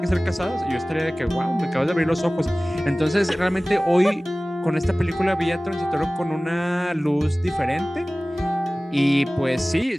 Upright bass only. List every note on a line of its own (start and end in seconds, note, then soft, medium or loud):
0.08 0.36 F2 medium
0.38 1.23 F2 medium
1.27 2.42 F3 medium
2.46 2.74 F2 loud
2.75 3.60 F2 medium
3.64 4.79 F3 loud
4.84 5.12 F2 loud
5.14 5.98 F2 medium
6.02 7.17 F3 medium
7.21 7.49 F2 loud
7.51 8.36 F2 medium
8.39 9.54 F3 medium
9.57 9.82 F2 loud